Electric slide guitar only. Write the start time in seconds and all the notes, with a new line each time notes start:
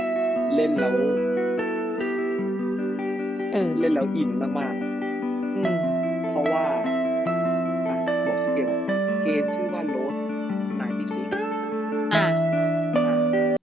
Already playing: E5
0.78 B4
1.59 A4
2.01 G4
5.65 E5
6.46 E5
6.86 E5
7.27 E5
8.08 D5
8.89 D5
11.32 A4
12.15 E5
12.96 D5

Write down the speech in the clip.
เล่นแล้วเออ เล่นแล้วอินมากๆอะอืมเพราะว่าอะบอกชื่อเกมก่อน เกมชื่อว่า Lost 96อะอ่า